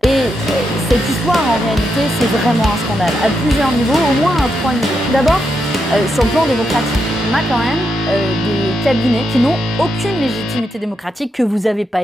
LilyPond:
<<
  \new Staff \with { instrumentName = "Distorted electric guitar" } { \clef bass \time 4/4 \key a \minor \tempo 4 = 132 <a, e a>8 <a, e>8 <g, d g>8 <a, e>8 <c g c'>8 <a, e>8 <d a d'>8 <a, e>8 | <a, e a>4 <b, fis b>8 <a, e>8 <a, e a>8 <a, e>8 <d a d'>8 <a, e>8 | <d a d'>8 <d a>8 <c g c'>8 <d a>8 <f c' f'>8 <d a>8 <g d' g'>8 <d a>8 | <d a d'>4 <e b e'>8 <d a>8 <bes f' bes'>4 <d a d'>8 <a, e a>8~ |
<a, e a>1~ | <a, e a>1 | }
  \new Staff \with { instrumentName = "Overdriven electric guitar" } { \clef bass \time 4/4 \key a \minor <a, e a>8 <a, e>8 <g, d g>8 <a, e>8 <c g c'>8 <a, e>8 <d a d'>8 <a, e>8 | <a, e a>4 <b, fis b>8 <a, e>8 <a, e a>8 <a, e>8 <d a d'>8 <a, e>8 | <d a d'>8 <d a>8 <c g c'>8 <d a>8 <f c' f'>8 <d a>8 <g d' g'>8 <d a>8 | <d a d'>4 <e b e'>8 <d a>8 <bes f' bes'>4 <d a d'>8 <a, e a>8~ |
<a, e a>1~ | <a, e a>1 | }
  \new Staff \with { instrumentName = "Picked electric bass" } { \clef bass \time 4/4 \key a \minor a,,8 a,,8 g,,8 a,,8 c,8 a,,8 d,8 a,,8 | a,,4 b,,8 a,,8 a,,8 a,,8 d,8 a,,8 | d,8 d,8 c,8 d,8 f,8 d,8 g,8 d,8 | d,4 e,8 d,8 bes,4 d,8 a,,8~ |
a,,1~ | a,,1 | }
  \new DrumStaff \with { instrumentName = "Drums" } \drummode { \time 4/4 <hho bd>8. sn16 <hho sn>4 <hho bd>4 <hho sn>4 | <hho bd>4 <hho sn>8. sn16 <hho bd>4 <hho sn>4 | <hho bd>8. sn16 <hho sn>4 <hho bd>4 <hho sn>4 | <hho bd>8. sn16 <hho sn>4 <hho bd>4 <hho sn>8 <cymc bd>8 |
r4 r4 r4 r4 | r4 r4 r4 r4 | }
>>